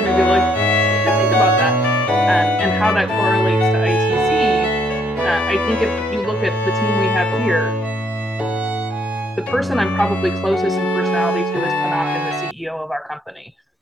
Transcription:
<<
  \new Staff \with { instrumentName = "Violin" } { \time 3/4 \key a \major \tempo 4 = 58 fis''8 e''8 gis''16 fis''16 e''16 d''16 fis''8 e''16 d''16 | a''8 fis''16 gis''16 fis''8 e''16 cis''16 d''8 cis''16 b'16 | a'2 r4 | cis''16 d''16 e''8 fis''16 a''16 gis''8 a''8 gis''16 e''16 | }
  \new Staff \with { instrumentName = "Violin" } { \time 3/4 \key a \major cis''2 b'4 | a'2 b'4 | cis''4 cis''8 e''8 fis''8 gis''8 | r4 a'4 fis'4 | }
  \new Staff \with { instrumentName = "Lute" } { \time 3/4 \key a \major r4 <d' e' gis'>4 <d' e' gis'>4 | <cis' e' a'>4 <b fis' b'>4 <b e' gis'>4 | r4 <cis' e' a'>4 <cis' e' a'>4 | r4 <cis' fis' a'>4 <b fis' b'>4 | }
  \new Staff \with { instrumentName = "Lute" } { \clef bass \time 3/4 \key a \major e,8 gis,8 a,8 b,8 gis,8 fis,8 | a,4 d,4 e,4 | a,2. | fis,4 fis4 d4 | }
  \new Staff \with { instrumentName = "Cello" } { \clef bass \time 3/4 \key a \major e,8 gis,8 a,8 b,8 gis,8 fis,8 | a,4 d,4 e,4 | a,2. | fis,4 fis4 d4 | }
>>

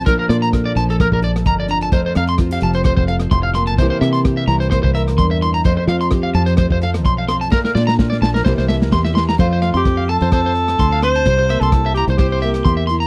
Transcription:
<<
  \new Staff \with { instrumentName = "Clean electric guitar" } { \time 4/4 \key f \major \tempo 4 = 129 bes'16 bes'16 d''16 bes''16 r16 d''16 a''16 a'16 bes'16 bes'16 d''16 r16 bes''16 d''16 bes''16 a''16 | c''16 c''16 f''16 c'''16 r16 f''16 a''16 c''16 c''16 c''16 f''16 r16 c'''16 f''16 c'''16 a''16 | c''16 c''16 e''16 c'''16 r16 e''16 bes''16 c''16 c''16 c''16 e''16 r16 c'''16 e''16 c'''16 bes''16 | c''16 c''16 f''16 c'''16 r16 f''16 a''16 c''16 c''16 c''16 f''16 r16 c'''16 f''16 c'''16 a''16 |
bes'16 bes'16 d''16 bes''16 r16 d''16 a''16 bes'16 c''16 c''16 e''16 r16 c'''16 e''16 c'''16 bes''16 | c''16 c''16 f''16 c'''16 r16 f''16 a''16 c''16 c''16 c''16 r8 c'''16 f''16 c'''16 a''16 | c''16 c''16 e''16 c'''16 r16 e''16 bes''16 c''16 c''16 c''16 e''16 r16 c'''16 e''16 c'''16 bes''16 | }
  \new Staff \with { instrumentName = "Alto saxophone" } { \time 4/4 \key f \major r1 | r1 | r1 | r1 |
r1 | f'8. g'8. a'8 a'4. c''8~ | c''8. a'8. g'8 g'4. r8 | }
  \new Staff \with { instrumentName = "Nylon-string guitar" } { \time 4/4 \key f \major << { <f a d' a'>8 d'8 a'4 a8 a'4 d'8 | a8 c'8 f'16 g'8. a8 a'4. | <e bes e' g'>8 e'8 g'4 bes8 bes'4 e'8 | a8 c'8 g'4 a8 a'4 c'8 |
a8 d'4. <e bes e' g'>8 e'8 g'4 | <f a c'>8 a8 c'8 c'8 c'4 c'8 c'8~ | c'8 bes8 e'8 e'8 e'8 bes8 e'8 e'8 | } \\ { bes,4. f4. f,4 | f,4. f4. a,8 bes,8 | c4. e4. g,4 | f,4. f2~ f8 |
bes,4. f8 c4. e8 | f,1 | c1 | } >> }
  \new Staff \with { instrumentName = "Fingered electric bass" } { \clef bass \time 4/4 \key f \major bes,,16 r16 bes,4 bes,,8. bes,,8. g,,4 | f,,16 r16 f,4 f,,8. f,,8. f,,4 | c,16 r16 c4 c,8. c,8. e,4 | f,16 r16 f4 f,8. f,8. b,,4 |
bes,,16 r16 bes,4 bes,,8 c,16 c,8. e,4 | f,8. f,4 f,4~ f,16 d,4 | c,8. c,4 c,4~ c,16 e,4 | }
  \new DrumStaff \with { instrumentName = "Drums" } \drummode { \time 4/4 <hh bd>8 <hh ss>16 hh16 <hh bd ss>8 hh16 hh16 <hh bd ss>16 bd16 hh16 <hh ss>16 <hh bd>8 hh16 hh16 | <hh bd>8 <hh ss>16 hh16 <hh bd ss>8 hh16 hh16 <hh bd ss>16 bd16 hh16 <hh ss>16 <hh bd>8 <hh ss>16 hh16 | <hh bd>8 <hh ss>16 hh16 <hh bd ss>8 hh16 hh16 <hh bd ss>16 bd16 hh16 <hh ss>16 <hh bd>8 hh16 hh16 | <hh bd>8 <hh ss>16 hh16 <hh bd ss>8 hh16 hh16 <hh bd ss>16 bd16 hh16 <hh ss>16 <hh bd>8 <hh ss>16 hh16 |
<bd sn>16 sn16 sn16 sn16 <bd sn>16 sn16 sn16 sn16 <bd sn>16 sn16 sn16 sn16 <bd sn>16 sn16 sn16 sn16 | <hh bd>8 <hh ss>16 hh16 <hh bd ss>8 hh16 hh16 <hh bd ss>8 hh16 <hh ss>16 <hh bd>8 <hh ss>16 hh16 | <hh bd>8 <hh ss>16 hh16 <hh bd ss>8 hh16 hh16 <hh bd ss>8 hh16 <hh ss>16 <hh bd>8 hh16 hh16 | }
>>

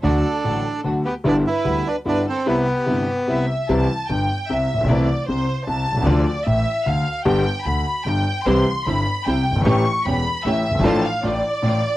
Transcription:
<<
  \new Staff \with { instrumentName = "Violin section" } { \time 3/4 \key c \major \tempo 4 = 150 << { r2. | r2. | r2 e''4 | a''4 g''4 e''4 |
d''4 c''4 a''4 | d''4 e''4 f''4 | g''4 b''4 g''4 | c'''4 b''4 g''4 |
cis'''4 b''4 e''4 | a''8 f''8 d''2 | } \\ { a'2 r8 g'8 | b'8 b'4 b'8 b'8 a'8 | g'2~ g'8 r8 | r2. |
r2. | r2. | r2. | r2. |
r2. | r2. | } >> }
  \new Staff \with { instrumentName = "Bandoneon" } { \time 3/4 \key c \major d'2 r8 b8 | d'8 e'4 d'8 d'8 c'8 | b2~ b8 r8 | r2. |
r2. | r2. | r2. | r2. |
r2. | r2. | }
  \new Staff \with { instrumentName = "String section" } { \time 3/4 \key c \major <a d' fis'>8 r8 <a d' fis'>8 r8 <a d' fis'>8 r8 | <g b e'>8 r8 <g b e'>8 r8 <g b e'>8 r8 | <b c' e'>8 r8 <b c' e'>8 r8 <b c' e'>8 r8 | r2. |
r2. | r2. | r2. | <g c' e'>8 r8 <g c' e'>8 r8 <g c' e'>8 r8 |
<a cis' g'>8 r8 <a cis' g'>8 r8 <a cis' g'>8 r8 | <a d' f'>8 r8 <a d' f'>8 r8 <a d' f'>8 r8 | }
  \new Staff \with { instrumentName = "Grand piano" } { \clef bass \time 3/4 \key c \major <d, d fis a fis'>8 r8 <a,, a, d fis a fis'>8 r8 <d, d fis a fis'>8 r8 | <g,, g, d g b e'>8 r8 <d, d g b e'>8 r8 <g,, g, d g b e'>8 r8 | <c, c g b e'>8 r8 <g,, g, c g b e'>8 r8 <c, c g b e'>8 r8 | <c, c e g e'>8 r8 <g,, g,>8 r8 <c, c>8 r32 a,,32 bes,,32 b,,32 |
<c, c e a e'>8 r8 <c, c>8 r8 <c, c>8 r32 b,,32 c,32 des,32 | <d, d f a f'>8 r8 <a,, a,>8 r8 <d, d>8 r8 | <g,, g, d g b g'>8 r8 <d, d>8 r8 <g,, g,>8 r8 | <c, c e g c' g'>8 r8 <g,, g,>8 r8 <c, c>8 r32 fis,,32 g,,32 aes,,32 |
<a,, a, e a cis' g'>8 r8 <e,, e,>8 r8 <a,, a,>8 r32 fis,,32 g,,32 aes,,32 | <a,, a, f a d' a'>8 r8 <a,, a,>8 r8 <a,, a,>8 r8 | }
  \new Staff \with { instrumentName = "Upright bass" } { \clef bass \time 3/4 \key c \major d,16. r8 r32 a,,16. r8 r32 d,16. r8 r32 | g,,16. r8 r32 d,16. r8 r32 g,,16. r8 r32 | r2. | c,16. r8 r32 g,,16. r8 r32 c,16. r16 a,,32 bes,,32 b,,32 |
c,16. r8 r32 c,16. r8 r32 c,16. r16 b,,32 c,32 des,32 | d,16. r8 r32 a,,16. r8 r32 d,16. r8 r32 | g,,16. r8 r32 d,16. r8 r32 g,,16. r8 r32 | c,16. r8 r32 g,,16. r8 r32 c,16. r16 fis,,32 g,,32 aes,,32 |
a,,16. r8 r32 e,,16. r8 r32 a,,16. r16 fis,,32 g,,32 aes,,32 | a,,16. r8 r32 a,,16. r8 r32 a,,16. r8 r32 | }
>>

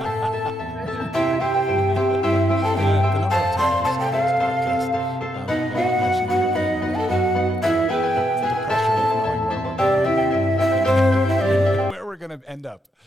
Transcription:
<<
  \new Staff \with { instrumentName = "Quena" } { \time 2/4 \key c \major \tempo 4 = 111 a''4 r4 | e''8 g''4 g''8 | e''8. a''16 g''8. r16 | a''8 c'''8 a''16 g''16 f''8~ |
f''4. r8 | dis''8 fis''4 fis''8 | dis''8. a''16 fis''8. r16 | e''8 g''4 gis''8 |
a''4. r8 | d''8 e''4 e''8 | c''8. e''16 d''8. r16 | }
  \new Staff \with { instrumentName = "Charango" } { \time 2/4 \key c \major <e' a' c'' e'' a''>8 <e' a' e'' a''>16 <e' a' a''>16 <e' a' e'' a''>8 <e' a' e'' a''>16 <e' a' a''>16 | <e' g' c'' e'' g''>8 <e' c'' e'' g''>16 <e' c'' g''>16 <e' c'' e'' g''>8 <e' c'' e'' g''>16 <e' c'' g''>16 | <e' g' c'' e'' g''>8 <e' c'' e'' g''>16 <e' c'' g''>16 <e' c'' e'' g''>8 <e' c'' e'' g''>16 <e' c'' g''>16 | <a' c'' f''>8 <a' c'' f''>16 <c'' f''>16 <a' c'' f''>8 <a' c'' f''>16 <c'' f''>16 |
<a' c'' f''>8 <a' c'' f''>16 <c'' f''>16 <a' c'' f''>8 <a' c'' f''>16 <c'' f''>16 | <b' dis'' fis''>8 <b' dis'' fis''>16 <dis'' fis''>16 <b' dis'' fis''>8 <b' dis'' fis''>16 <dis'' fis''>16 | <b' dis'' fis''>8 <b' dis'' fis''>16 <dis'' fis''>16 <b' dis'' fis''>8 <b' dis'' fis''>16 <dis'' fis''>16 | <e' gis' b' e'' gis''>8 <e' b' e'' gis''>16 <e' b' gis''>16 <e' b' e'' gis''>8 <e' b' e'' gis''>16 <e' b' gis''>16 |
<e' a' c'' e'' a''>8 <e' c'' e'' a''>16 <e' c'' a''>16 <e' c'' e'' a''>8 <e' c'' e'' a''>16 <e' c'' a''>16 | <e' g' c'' e'' g''>8 <e' c'' e'' g''>16 <e' c'' g''>16 <e' c'' e'' g''>8 <e' c'' e'' g''>16 <e' c'' g''>16 | <e' g' c'' e'' g''>8 <e' c'' e'' g''>16 <e' c'' g''>16 <e' c'' e'' g''>8 <e' c'' e'' g''>16 <e' c'' g''>16 | }
  \new Staff \with { instrumentName = "Pan flute" } { \time 2/4 \key c \major a'4 r4 | e'8 g'4 g'8 | e'8. a'16 g'8. r16 | c''8 d''8 c''16 a'16 a'8~ |
a'4. r8 | dis'8 fis'4 fis'8 | dis'8. a'16 fis'8. r16 | e'8 b'4 gis'8 |
a'4. r8 | g'8 e'4 e'8 | c'8. e'16 g'8. r16 | }
  \new Staff \with { instrumentName = "Nylon-string guitar" } { \time 2/4 \key c \major a,8 <c' e' a'>8 e,8 <c' e' a'>8 | c8 <c' e' g'>8 g,8 <c' e' g'>8 | g,8 <c' e' g'>8 g,8 <c' e' g'>8 | f,8 <c' f' a'>8 c8 <c' f' a'>8 |
c8 <c' f' a'>8 c8 <c' f' a'>8 | b,8 <b dis' fis'>8 fis,8 <b dis' fis'>8 | fis,8 <b dis' fis'>8 fis,8 <b dis' fis'>8 | e8 <b e' gis'>8 b,8 <b e' gis'>8 |
a,8 <c' e' a'>8 e,8 <c' e' a'>8 | c8 <c' e' g'>8 g,8 <c' e' g'>8 | g,8 <c' e' g'>8 g,8 <c' e' g'>8 | }
>>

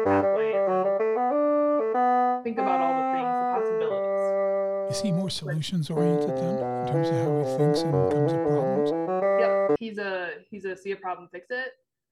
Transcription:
\new Staff \with { instrumentName = "Bassoon" } { \clef bass \time 3/4 \key g \major \tempo 4 = 94 g,16 g16 a16 g16 fis16 g16 a16 b16 d'8. a16 | b8. r16 c'4 b8 a8 | g2 r4 | d8 c8 b,8 e8 d16 c16 d16 e16 |
fis,16 d16 e16 d16 c16 d16 e16 fis16 g8. d16 | }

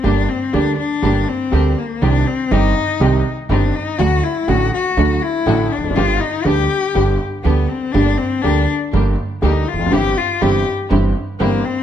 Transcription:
<<
  \new Staff \with { instrumentName = "Cello" } { \time 4/4 \key g \phrygian \tempo 4 = 122 d'8 c'8 d'8 d'4 c'4 bes8 | d'8 c'8 ees'4. r8 d'8 ees'8 | fis'8 e'8 fis'8 fis'4 e'4 d'8 | f'8 ees'8 g'4. r8 b8 c'8 |
d'8 c'8 d'8 r4. ees'8 f'8 | g'8 f'8 g'8 r4. bes8 c'8 | }
  \new Staff \with { instrumentName = "String section" } { \time 4/4 \key g \phrygian <bes d' g'>8 r8 <bes d' g'>8 r8 <bes d' g'>8 r8 <bes d' g'>8 r8 | <c' ees' g'>8 r8 <c' ees' g'>8 r8 <c' ees' g'>8 r8 <c' ees' g'>8 r8 | <a d' fis'>8 r8 <a d' fis'>8 r8 <a d' fis'>8 r8 <a d' fis'>8 r8 | <b d' g'>8 r8 <b d' g'>8 r8 <b d' g'>8 r8 <b d' g'>8 r8 |
<bes d' g'>8 r8 <bes d' g'>8 r8 <bes d' g'>8 r8 <bes d' g'>8 r8 | <c' e' g'>8 r8 <c' e' g'>8 r8 <c' e' g'>8 r8 <c' e' g'>8 r8 | }
  \new Staff \with { instrumentName = "Upright piano" } { \clef bass \time 4/4 \key g \phrygian <g,, g, d g bes g'>8 r8 <d, d g bes g'>8 r8 <g,, g, d g bes g'>8 r8 <d, d g bes g'>8 r8 | <c, c ees g c' g'>8 r8 <g,, g, ees g c' g'>8 r8 <c, c ees g c' g'>8 r8 <g,, g, ees g c' g'>8 r8 | <d, d fis a fis'>8 r8 <a,, a, d fis a fis'>8 r8 <d, d fis a fis'>8 r8 <a,, a, d fis a fis'>8 r32 e,32 f,32 fis,32 | <g,, g, d g b g'>8 r8 <d, d g b g'>8 r8 <g,, g, d g b g'>8 r8 <d, d g b g'>8 r8 |
<g,, g, d g bes g'>8 r8 <d, d g bes g'>8 r8 <g,, g, d g bes g'>8 r8 <d, d g bes g'>8 r32 e,32 f,32 fis,32 | <g,, g, e g c' g'>8 r8 <g,, g, e g c' g'>8 r8 <g,, g, e g c' g'>8 r8 <g,, g, e g c' g'>8 r8 | }
  \new Staff \with { instrumentName = "Upright bass" } { \clef bass \time 4/4 \key g \phrygian g,,16. r8 r32 d,16. r8 r32 g,,16. r8 r32 d,16. r8 r32 | c,16. r8 r32 g,,16. r8 r32 c,16. r8 r32 g,,16. r8 r32 | d,16. r8 r32 a,,16. r8 r32 d,16. r8 r32 a,,16. r16 e,,32 f,,32 fis,,32 | g,,16. r8 r32 d,16. r8 r32 g,,16. r8 r32 d,16. r8 r32 |
g,,16. r8 r32 d,16. r8 r32 g,,16. r8 r32 d,16. r16 e,,32 f,,32 fis,,32 | g,,16. r8 r32 g,,16. r8 r32 g,,16. r8 r32 g,,16. r8 r32 | }
>>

